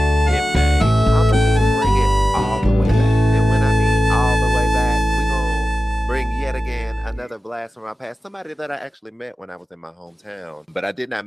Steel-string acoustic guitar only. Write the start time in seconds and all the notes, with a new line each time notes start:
Already playing: D3 A3 D4 F#4
0.27 D3 A3 D4 F#4
0.54 A3 D4 F#4
0.80 A2 E3 A3 C#4 A4
1.32 E3 A3 C#4 A4
1.58 A3 C#4 A4
1.84 G3 B3 D4 G4
2.37 G3 B3 D4 G4
2.63 G3 B3 D4 G4
2.85 A2
2.90 E3 A3
2.97 C#4 A4